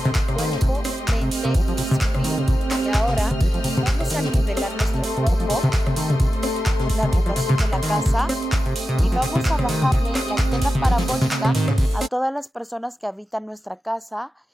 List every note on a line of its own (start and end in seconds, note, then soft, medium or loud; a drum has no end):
0.00 11.77 A3 medium
0.00 11.78 C4 medium
0.00 11.78 G4 medium
0.00 0.64 A4 medium
0.00 11.78 D#5 medium
0.00 1.32 C6 medium
0.05 0.11 C3 loud
0.05 closed hi-hat soft
0.05 mid tom medium
0.15 kick loud
0.15 snare loud
0.15 clap loud
0.15 closed hi-hat medium
0.15 tambourine medium
0.28 0.37 C3 medium
0.28 cross-stick medium
0.28 closed hi-hat soft
0.38 0.53 D#3 medium
0.38 snare soft
0.38 open hi-hat loud
0.38 tambourine medium
0.52 0.57 C3 medium
0.52 snare soft
0.52 closed hi-hat soft
0.61 0.69 C3 medium
0.61 4.36 C4 medium
0.61 kick loud
0.61 closed hi-hat medium
0.61 tambourine medium
0.75 closed hi-hat soft
0.84 0.89 C4 medium
0.84 cross-stick medium
0.84 open hi-hat loud
0.84 tambourine medium
0.98 closed hi-hat soft
1.07 kick loud
1.07 snare loud
1.07 clap loud
1.07 closed hi-hat medium
1.07 tambourine medium
1.21 1.30 C3 medium
1.21 closed hi-hat soft
1.30 5.04 F6 medium
1.30 open hi-hat loud
1.30 tambourine medium
1.45 1.56 C3 medium
1.45 closed hi-hat soft
1.54 1.62 G3 medium
1.54 kick loud
1.54 closed hi-hat medium
1.54 tambourine medium
1.68 1.73 F3 medium
1.68 closed hi-hat soft
1.77 1.82 C3 medium
1.77 open hi-hat loud
1.77 tambourine medium
1.91 1.97 C3 loud
1.91 closed hi-hat soft
1.91 mid tom medium
2.01 kick loud
2.01 snare loud
2.01 clap loud
2.01 closed hi-hat medium
2.01 tambourine medium
2.14 2.23 C3 medium
2.14 cross-stick medium
2.14 closed hi-hat soft
2.14 mid tom medium
2.24 2.39 D#3 medium
2.24 open hi-hat loud
2.24 tambourine medium
2.38 2.43 C3 medium
2.38 closed hi-hat soft
2.38 mid tom loud
2.48 2.55 C3 medium
2.48 kick loud
2.48 closed hi-hat medium
2.48 tambourine medium
2.61 closed hi-hat soft
2.70 2.75 C4 medium
2.70 cross-stick medium
2.70 clap medium
2.70 open hi-hat loud
2.70 tambourine medium
2.84 closed hi-hat soft
2.94 kick loud
2.94 snare loud
2.94 clap loud
2.94 closed hi-hat medium
2.94 tambourine medium
3.07 3.16 C3 medium
3.07 snare medium
3.07 closed hi-hat soft
3.18 kick medium
3.18 open hi-hat loud
3.18 tambourine medium
3.31 3.42 C3 medium
3.31 closed hi-hat soft
3.31 mid tom medium
3.40 3.48 G3 medium
3.40 kick loud
3.40 closed hi-hat medium
3.40 tambourine medium
3.54 3.59 F3 medium
3.54 closed hi-hat soft
3.64 3.68 C3 medium
3.64 open hi-hat loud
3.64 mid tom medium
3.64 tambourine medium
3.77 3.83 C3 loud
3.77 closed hi-hat soft
3.77 mid tom medium
3.87 kick loud
3.87 snare loud
3.87 clap loud
3.87 closed hi-hat medium
3.87 tambourine medium
4.00 4.09 C3 medium
4.00 cross-stick medium
4.00 closed hi-hat soft
4.10 4.25 D#3 medium
4.10 snare soft
4.10 open hi-hat loud
4.10 tambourine medium
4.24 4.29 C3 medium
4.24 snare soft
4.24 closed hi-hat soft
4.33 4.41 C3 medium
4.33 8.09 A4 medium
4.33 kick loud
4.33 closed hi-hat medium
4.33 tambourine medium
4.47 closed hi-hat soft
4.57 4.61 C4 medium
4.57 cross-stick medium
4.57 open hi-hat loud
4.57 tambourine medium
4.70 closed hi-hat soft
4.80 kick loud
4.80 snare loud
4.80 clap loud
4.80 closed hi-hat medium
4.80 tambourine medium
4.93 5.02 C3 medium
4.93 closed hi-hat soft
5.02 8.76 C6 medium
5.02 open hi-hat loud
5.02 tambourine medium
5.17 5.29 C3 medium
5.17 closed hi-hat soft
5.26 5.34 G3 medium
5.26 kick loud
5.26 closed hi-hat medium
5.26 tambourine medium
5.39 5.46 F3 medium
5.39 closed hi-hat soft
5.50 5.54 C3 medium
5.50 open hi-hat loud
5.50 tambourine medium
5.63 5.69 C3 loud
5.63 closed hi-hat soft
5.63 mid tom medium
5.73 kick loud
5.73 snare loud
5.73 clap loud
5.73 closed hi-hat medium
5.73 tambourine medium
5.87 5.95 C3 medium
5.87 cross-stick medium
5.87 closed hi-hat soft
5.87 mid tom loud
5.96 6.11 D#3 medium
5.96 open hi-hat loud
5.96 tambourine medium
6.10 6.15 C3 medium
6.10 closed hi-hat soft
6.10 mid tom loud
6.20 6.27 C3 medium
6.20 kick loud
6.20 closed hi-hat medium
6.20 tambourine medium
6.33 closed hi-hat soft
6.43 6.47 C4 medium
6.43 cross-stick medium
6.43 open hi-hat loud
6.43 tambourine medium
6.56 closed hi-hat soft
6.66 kick loud
6.66 snare loud
6.66 clap loud
6.66 closed hi-hat medium
6.66 tambourine medium
6.79 6.88 C3 medium
6.79 snare medium
6.79 closed hi-hat soft
6.89 kick medium
6.89 open hi-hat loud
6.89 tambourine medium
7.03 7.14 C3 medium
7.03 closed hi-hat soft
7.03 mid tom medium
7.13 7.20 G3 medium
7.13 kick loud
7.13 closed hi-hat medium
7.13 tambourine medium
7.26 7.32 F3 medium
7.26 closed hi-hat soft
7.36 7.40 C3 medium
7.36 open hi-hat loud
7.36 mid tom medium
7.36 tambourine medium
7.49 7.55 C3 loud
7.49 closed hi-hat soft
7.49 mid tom medium
7.59 kick loud
7.59 snare loud
7.59 clap loud
7.59 closed hi-hat medium
7.59 tambourine medium
7.72 7.81 C3 medium
7.72 cross-stick medium
7.72 closed hi-hat soft
7.82 7.97 D#3 medium
7.82 snare soft
7.82 open hi-hat loud
7.82 tambourine medium
7.96 8.01 C3 medium
7.96 snare soft
7.96 closed hi-hat soft
8.06 8.13 C3 medium
8.06 11.81 C4 medium
8.06 kick loud
8.06 closed hi-hat loud
8.06 tambourine medium
8.19 closed hi-hat soft
8.29 8.33 C4 medium
8.29 cross-stick medium
8.29 open hi-hat loud
8.29 tambourine medium
8.42 closed hi-hat soft
8.52 kick loud
8.52 snare loud
8.52 clap loud
8.52 closed hi-hat medium
8.52 tambourine medium
8.66 8.74 C3 medium
8.66 closed hi-hat soft
8.74 11.81 D#6 medium
8.74 open hi-hat loud
8.74 tambourine medium
8.89 9.00 C3 medium
8.89 closed hi-hat soft
8.99 9.06 G3 medium
8.99 kick loud
8.99 closed hi-hat medium
8.99 tambourine medium
9.12 9.18 F3 medium
9.12 closed hi-hat soft
9.22 9.26 C3 medium
9.22 open hi-hat medium
9.22 tambourine medium
9.35 9.41 C3 loud
9.35 closed hi-hat soft
9.35 mid tom medium
9.45 kick loud
9.45 snare loud
9.45 clap loud
9.45 closed hi-hat medium
9.45 tambourine medium
9.59 9.67 C3 medium
9.59 cross-stick medium
9.59 closed hi-hat soft
9.59 mid tom medium
9.68 9.83 D#3 medium
9.68 open hi-hat loud
9.68 tambourine medium
9.82 9.87 C3 medium
9.82 closed hi-hat soft
9.82 mid tom loud
9.92 9.99 C3 medium
9.92 kick loud
9.92 closed hi-hat loud
9.92 tambourine medium
10.05 closed hi-hat soft
10.15 10.19 C4 medium
10.15 cross-stick medium
10.15 clap medium
10.15 open hi-hat loud
10.15 tambourine medium
10.28 closed hi-hat soft
10.38 kick loud
10.38 snare loud
10.38 clap loud
10.38 closed hi-hat loud
10.38 tambourine medium
10.51 10.60 C3 medium
10.51 snare medium
10.51 closed hi-hat soft
10.62 kick medium
10.62 snare loud
10.62 open hi-hat loud
10.62 tambourine medium
10.75 10.86 C3 medium
10.75 closed hi-hat soft
10.75 mid tom medium
10.84 10.92 G3 medium
10.84 kick loud
10.84 snare loud
10.84 closed hi-hat loud
10.84 high tom medium
10.84 tambourine medium
10.98 11.04 F3 medium
10.98 snare loud
10.98 closed hi-hat soft
10.98 high tom medium
10.98 tambourine medium
11.08 11.13 C3 medium
11.08 snare loud
11.08 open hi-hat loud
11.08 mid tom medium
11.08 tambourine medium
11.21 11.27 C3 loud
11.21 snare loud
11.21 closed hi-hat soft
11.21 mid tom medium
11.21 tambourine medium
11.31 snare loud
11.31 clap loud
11.31 closed hi-hat loud
11.31 mid tom medium
11.31 tambourine medium
11.45 11.53 C3 medium
11.45 cross-stick medium
11.45 closed hi-hat soft
11.45 mid tom medium
11.55 11.69 D#3 medium
11.55 snare medium
11.55 mid tom loud
11.55 open hi-hat loud
11.55 tambourine medium
11.67 11.73 C3 medium
11.67 cross-stick medium
11.67 snare soft
11.67 closed hi-hat soft
11.67 mid tom medium
11.78 11.85 C3 medium
11.78 12.09 A3 medium
11.78 12.09 A4 medium
11.78 kick loud
11.78 closed hi-hat loud
11.78 tambourine medium
11.78 crash loud
11.91 closed hi-hat soft
12.01 12.06 C4 medium
12.01 cross-stick medium
12.01 open hi-hat loud
12.01 tambourine medium